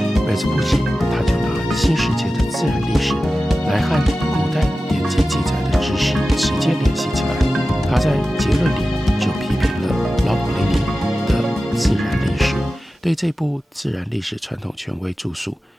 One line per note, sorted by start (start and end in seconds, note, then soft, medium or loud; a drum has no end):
0.00 0.22 G#2 loud
0.00 0.98 C3 medium
0.00 0.95 F#3 medium
0.00 0.98 F#3 medium
0.00 0.95 G#3 medium
0.00 3.19 G#3 medium
0.00 0.95 C4 medium
0.00 0.95 D#4 medium
0.00 0.96 D#4 medium
0.00 0.98 F#4 medium
0.00 0.96 G#4 medium
0.00 0.14 D#5 medium
0.00 0.14 D#6 medium
0.00 muted clean electric guitar stroke soft
0.04 closed hi-hat medium
0.15 0.38 D#4 medium
0.15 0.30 F#4 loud
0.15 0.98 C5 medium
0.15 0.29 C5 loud
0.15 0.98 C6 medium
0.15 kick loud
0.15 closed hi-hat medium
0.15 muted conga soft
0.15 high conga medium
0.15 low conga medium
0.30 muted clean electric guitar stroke soft
0.30 closed hi-hat soft
0.44 0.66 D#2 medium
0.44 muted clean electric guitar stroke soft
0.44 closed hi-hat medium
0.44 muted conga soft
0.44 high conga medium
0.58 0.70 D#4 soft
0.58 0.71 F#4 medium
0.58 0.71 C5 medium
0.58 snare soft
0.58 closed hi-hat soft
0.71 0.94 C2 loud
0.71 muted clean electric guitar stroke soft
0.71 kick loud
0.71 snare loud
0.71 muted conga soft
0.86 0.99 D#4 medium
0.86 1.00 F#4 medium
0.86 1.00 C5 medium
0.86 closed hi-hat soft
0.86 high conga medium
0.99 1.22 A#1 loud
0.99 7.92 C#3 medium
0.99 3.21 F3 medium
0.99 2.91 G#3 medium
0.99 2.91 A#3 medium
0.99 5.70 A#3 medium
0.99 1.07 C4 medium
0.99 1.21 F4 medium
0.99 3.21 F4 medium
0.99 2.92 F4 medium
0.99 1.14 G#4 medium
0.99 2.64 A#4 medium
0.99 2.92 A#4 medium
0.99 1.14 D#5 medium
0.99 2.64 A#5 medium
0.99 open hi-hat medium
0.99 muted conga soft
0.99 low conga medium
1.07 2.94 C#4 medium
1.13 muted clean electric guitar stroke medium
1.13 closed hi-hat medium
1.27 1.50 A#1 loud
1.27 1.49 F4 medium
1.27 1.43 G#4 loud
1.27 1.41 C#5 medium
1.27 kick loud
1.27 closed hi-hat loud
1.42 muted clean electric guitar stroke medium
1.42 closed hi-hat soft
1.42 high conga medium
1.55 1.78 A#1 medium
1.55 muted clean electric guitar stroke soft
1.55 closed hi-hat medium
1.55 muted conga soft
1.71 1.84 F4 medium
1.71 1.84 G#4 medium
1.71 1.85 D#5 medium
1.71 closed hi-hat soft
1.71 high conga medium
1.84 muted clean electric guitar stroke soft
1.84 kick loud
1.84 snare loud
1.98 2.09 A#1 medium
1.98 2.11 F4 medium
1.98 2.11 G#4 medium
1.98 2.12 C#5 medium
1.98 closed hi-hat medium
1.98 high conga medium
2.11 2.45 A#2 loud
2.11 2.29 F4 medium
2.11 2.26 G#4 medium
2.11 2.26 D#5 medium
2.11 closed hi-hat medium
2.11 muted conga soft
2.11 low conga medium
2.27 muted clean electric guitar stroke soft
2.27 closed hi-hat medium
2.38 muted clean electric guitar stroke soft
2.38 kick loud
2.38 closed hi-hat medium
2.38 high conga medium
2.38 low conga medium
2.54 2.67 F4 medium
2.54 2.67 G#4 medium
2.54 2.67 C#5 medium
2.54 closed hi-hat soft
2.67 2.89 A#1 medium
2.67 3.22 G#4 medium
2.67 3.22 G#5 medium
2.67 closed hi-hat medium
2.67 high conga medium
2.82 muted clean electric guitar stroke soft
2.82 closed hi-hat soft
2.94 3.17 C#2 loud
2.94 3.23 G#3 medium
2.94 3.22 A#3 medium
2.94 3.22 C#4 medium
2.94 3.23 F4 medium
2.94 3.23 A#4 medium
2.94 muted clean electric guitar stroke medium
2.94 kick loud
2.94 snare loud
2.94 muted conga soft
3.10 3.23 F4 medium
3.10 3.24 G#4 medium
3.10 3.24 C#5 medium
3.10 closed hi-hat soft
3.10 high conga medium
3.22 3.66 D#2 loud
3.22 5.42 F#3 medium
3.22 5.71 F#3 medium
3.22 5.42 A#3 medium
3.22 5.42 C#4 medium
3.22 7.92 D#4 medium
3.22 5.43 D#4 medium
3.22 4.87 F#4 medium
3.22 3.41 F#4 medium
3.22 5.71 A#4 medium
3.22 5.43 A#4 medium
3.22 3.36 C#5 medium
3.22 4.87 F#5 medium
3.22 open hi-hat medium
3.22 muted conga soft
3.22 low conga medium
3.36 muted clean electric guitar stroke soft
3.36 closed hi-hat soft
3.51 3.77 F#4 medium
3.51 3.77 A#4 loud
3.51 3.77 C#5 medium
3.51 kick loud
3.51 closed hi-hat medium
3.51 muted conga soft
3.65 closed hi-hat soft
3.65 high conga medium
3.78 4.01 D#2 loud
3.78 closed hi-hat medium
3.78 muted conga soft
3.94 4.05 F#4 medium
3.94 4.06 A#4 medium
3.94 4.07 D#5 medium
3.94 closed hi-hat medium
3.94 high conga medium
4.06 kick loud
4.06 snare loud
4.20 4.32 D#2 loud
4.20 4.32 F#4 soft
4.20 4.34 A#4 medium
4.20 4.34 C#5 medium
4.20 closed hi-hat medium
4.20 high conga medium
4.34 4.68 D#3 loud
4.34 4.56 F#4 loud
4.34 4.48 A#4 medium
4.34 4.47 C#5 loud
4.34 closed hi-hat medium
4.34 low conga medium
4.48 muted clean electric guitar stroke soft
4.48 closed hi-hat soft
4.61 4.84 F#4 medium
4.61 4.76 A#4 medium
4.61 4.75 C#5 medium
4.61 kick loud
4.61 closed hi-hat medium
4.61 muted conga soft
4.61 high conga medium
4.61 low conga medium
4.76 muted clean electric guitar stroke soft
4.76 closed hi-hat soft
4.90 5.12 F#2 loud
4.90 5.72 F4 medium
4.90 5.72 F5 medium
4.90 muted clean electric guitar stroke soft
4.90 closed hi-hat medium
4.90 muted conga soft
4.90 high conga medium
5.05 5.16 F#4 medium
5.05 5.17 A#4 medium
5.05 5.17 C#5 medium
5.05 snare soft
5.05 closed hi-hat soft
5.18 5.40 D#2 loud
5.18 kick loud
5.18 snare loud
5.32 5.44 F#4 soft
5.32 5.45 A#4 medium
5.32 5.46 C#5 medium
5.32 closed hi-hat soft
5.32 high conga medium
5.46 5.74 C2 loud
5.46 5.67 F#4 medium
5.46 5.60 A#4 loud
5.46 5.60 D#5 loud
5.46 open hi-hat medium
5.46 muted conga soft
5.46 low conga medium
5.59 muted clean electric guitar stroke medium
5.59 closed hi-hat medium
5.73 5.95 C#2 loud
5.73 7.10 F3 medium
5.73 7.94 G#3 medium
5.73 7.10 C4 medium
5.73 7.10 C#4 medium
5.73 6.82 D#4 medium
5.73 5.95 D#4 medium
5.73 7.11 D#4 medium
5.73 7.94 F4 medium
5.73 5.88 F4 loud
5.73 7.11 G#4 loud
5.73 7.94 C5 medium
5.73 5.87 C5 medium
5.73 6.82 D#5 medium
5.73 kick loud
5.73 closed hi-hat medium
5.73 muted conga soft
5.88 muted clean electric guitar stroke medium
5.88 closed hi-hat soft
5.88 high conga medium
6.00 6.23 C#2 loud
6.00 muted clean electric guitar stroke soft
6.00 closed hi-hat medium
6.00 muted conga soft
6.15 6.27 D#4 medium
6.15 6.28 F4 medium
6.15 6.29 C#5 medium
6.15 closed hi-hat soft
6.15 high conga medium
6.28 muted clean electric guitar stroke soft
6.28 kick loud
6.28 snare loud
6.43 6.54 C#2 loud
6.43 6.55 D#4 medium
6.43 6.56 F4 medium
6.43 6.57 C5 medium
6.43 closed hi-hat soft
6.43 high conga medium
6.56 6.90 C#3 loud
6.56 6.74 D#4 medium
6.56 6.71 F4 medium
6.56 6.70 C#5 medium
6.56 closed hi-hat medium
6.56 muted conga soft
6.56 low conga medium
6.74 closed hi-hat medium
6.84 7.94 F4 medium
6.84 7.94 F5 medium
6.84 muted clean electric guitar stroke soft
6.84 kick loud
6.84 closed hi-hat medium
6.84 muted conga soft
6.84 high conga medium
6.84 low conga medium
6.99 7.10 D#4 medium
6.99 7.11 F4 medium
6.99 7.11 C5 medium
6.99 closed hi-hat soft
7.11 7.34 C#2 medium
7.11 7.96 F3 medium
7.11 7.95 C4 medium
7.11 7.97 C#4 medium
7.11 7.96 D#4 medium
7.11 7.97 G#4 medium
7.11 muted clean electric guitar stroke soft
7.11 closed hi-hat medium
7.11 muted conga soft
7.11 high conga medium
7.27 muted clean electric guitar stroke soft
7.27 snare soft
7.27 closed hi-hat soft
7.40 7.62 C3 loud
7.40 muted clean electric guitar stroke medium
7.40 kick loud
7.40 snare medium
7.55 7.67 D#4 medium
7.55 7.68 F4 medium
7.55 7.68 C5 medium
7.55 high tom medium
7.55 high conga medium
7.68 7.90 G1 medium
7.68 7.86 D#4 medium
7.68 7.83 F4 medium
7.68 7.82 C5 medium
7.68 mid tom medium
7.68 muted conga soft
7.68 low conga medium
7.83 muted clean electric guitar stroke soft
7.83 floor tom loud
7.95 8.30 G#1 loud
7.95 9.89 C3 medium
7.95 9.87 F#3 medium
7.95 9.89 F#3 medium
7.95 9.89 G#3 medium
7.95 9.87 C4 medium
7.95 9.88 C4 medium
7.95 8.18 D#4 medium
7.95 9.89 D#4 medium
7.95 9.88 D#4 medium
7.95 8.11 F#4 loud
7.95 9.89 F#4 medium
7.95 8.04 F#4 medium
7.95 9.87 G#4 medium
7.95 8.10 C5 loud
7.95 9.87 D#5 medium
7.95 kick loud
7.95 closed hi-hat medium
7.95 muted conga soft
8.05 9.90 G#4 medium
8.10 muted clean electric guitar stroke medium
8.10 closed hi-hat soft
8.10 high conga medium
8.24 muted clean electric guitar stroke soft
8.24 closed hi-hat medium
8.24 muted conga soft
8.39 8.49 C2 loud
8.39 8.50 D#4 medium
8.39 8.50 F#4 medium
8.39 8.52 D#5 medium
8.39 closed hi-hat soft
8.39 high conga medium
8.51 8.74 A#1 loud
8.51 muted clean electric guitar stroke soft
8.51 kick loud
8.51 snare loud
8.66 8.79 D#4 medium
8.66 8.79 F#4 medium
8.66 8.79 C5 medium
8.66 closed hi-hat soft
8.66 high conga medium
8.79 9.01 G#1 medium
8.79 closed hi-hat medium
8.79 low conga medium
8.94 muted clean electric guitar stroke soft
8.94 closed hi-hat medium
9.06 9.29 G#2 loud
9.06 muted clean electric guitar stroke soft
9.06 kick loud
9.06 closed hi-hat medium
9.06 high conga medium
9.06 low conga medium
9.21 9.34 D#4 medium
9.21 9.34 F#4 medium
9.21 9.35 C5 medium
9.21 closed hi-hat soft
9.35 closed hi-hat medium
9.35 muted conga soft
9.35 high conga medium
9.50 9.60 C2 loud
9.50 muted clean electric guitar stroke medium
9.50 snare soft
9.50 closed hi-hat soft
9.62 9.84 D#4 medium
9.62 9.78 F#4 medium
9.62 9.77 C5 medium
9.62 kick loud
9.62 snare loud
9.62 muted conga soft
9.77 muted clean electric guitar stroke soft
9.77 closed hi-hat soft
9.77 high conga medium
9.88 10.12 A#1 loud
9.88 12.38 C#3 medium
9.88 12.08 F3 medium
9.88 12.38 F3 medium
9.88 12.38 G#3 medium
9.88 12.08 A#3 medium
9.88 12.38 A#3 medium
9.88 12.09 C#4 medium
9.88 12.37 C#4 medium
9.88 12.38 F4 medium
9.88 12.09 G#4 medium
9.88 12.37 A#4 medium
9.88 12.37 F5 medium
9.88 muted clean electric guitar stroke soft
9.88 open hi-hat medium
9.88 low conga medium
10.05 10.17 F4 medium
10.05 10.18 G#4 medium
10.05 10.19 D#5 medium
10.05 closed hi-hat soft
10.18 10.52 A#1 loud
10.18 muted clean electric guitar stroke soft
10.18 kick loud
10.18 closed hi-hat loud
10.18 muted conga soft
10.32 10.45 F4 medium
10.32 10.45 G#4 medium
10.32 10.47 C#5 medium
10.32 closed hi-hat soft
10.32 high conga medium
10.45 10.64 F4 medium
10.45 10.61 G#4 medium
10.45 10.60 D#5 medium
10.45 closed hi-hat medium
10.61 10.72 G#1 loud
10.61 muted clean electric guitar stroke medium
10.61 closed hi-hat soft
10.61 high conga medium
10.74 10.96 G#1 loud
10.74 muted clean electric guitar stroke soft
10.74 kick loud
10.74 snare loud
10.74 muted conga soft
10.87 11.00 F4 soft
10.87 11.00 G#4 medium
10.87 11.01 C#5 medium
10.87 closed hi-hat soft
10.87 high conga medium
11.01 11.24 G#2 medium
11.01 11.23 F4 medium
11.01 11.16 G#4 medium
11.01 11.15 C#5 loud
11.01 closed hi-hat medium
11.01 low conga medium
11.16 muted clean electric guitar stroke soft
11.16 closed hi-hat medium
11.28 11.52 A#2 medium
11.28 muted clean electric guitar stroke soft
11.28 kick loud
11.28 closed hi-hat medium
11.28 high conga medium
11.28 low conga medium
11.44 11.56 F4 medium
11.44 11.57 G#4 medium
11.44 11.57 C#5 medium
11.44 closed hi-hat soft
11.56 muted clean electric guitar stroke soft
11.56 closed hi-hat medium
11.56 muted conga soft
11.56 high conga medium
11.72 11.83 A#2 medium
11.72 muted clean electric guitar stroke soft
11.72 snare soft
11.72 closed hi-hat soft
11.84 12.07 G#2 loud
11.84 muted clean electric guitar stroke soft
11.84 kick loud
11.84 snare medium
11.84 muted conga soft
11.99 12.12 F4 soft
11.99 12.12 G#4 medium
11.99 12.13 C#5 medium
11.99 high conga medium
12.12 12.35 C2 loud
12.12 12.35 F4 medium
12.12 12.28 G#4 medium
12.12 12.27 C#5 medium
12.12 mid tom medium
12.12 low conga medium
12.27 muted clean electric guitar stroke soft
12.27 floor tom loud
12.40 12.67 C#2 medium
12.40 12.67 C#3 medium
12.40 12.66 F3 medium
12.40 12.67 F3 medium
12.40 12.67 G#3 medium
12.40 12.66 C4 medium
12.40 12.67 C4 medium
12.40 12.66 C#4 medium
12.40 12.58 C#4 medium
12.40 12.58 F4 medium
12.40 12.67 F4 medium
12.40 12.66 G#4 medium
12.40 12.66 C5 medium
12.40 12.59 C5 medium
12.40 12.67 F5 medium
12.40 kick loud
12.40 open hi-hat medium
12.40 high conga medium